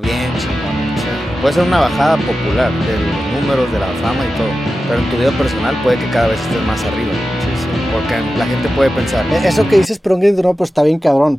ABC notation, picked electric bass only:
X:1
M:4/4
L:1/8
Q:1/4=194
K:Em
V:1 name="Picked electric bass" clef=bass
E,,,2 C,, E,, D,,2 B,,,2 | E,,,2 C,, E,, D,,2 B,,,2 | E,,,2 C,, E,, D,,2 B,,,2 | E,,,2 C,, E,, D,,2 F,,,2 |
E,,,2 C,, E,, D,,2 B,,,2 | E,,,2 C,, E,, D,,2 B,,,2 | E,,,2 C,, E,, D,,2 B,,,2 | E,,,2 C,, E,, D,,2 F,,,2 |]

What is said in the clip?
bien chingona. Sí. Puede ser una bajada popular de los números, de la fama y todo. Pero en tu vida personal puede que cada vez estés más arriba. Sí, sí. Porque la gente puede pensar, E- Eso que dices, que interrumpa, pues está bien cabrón,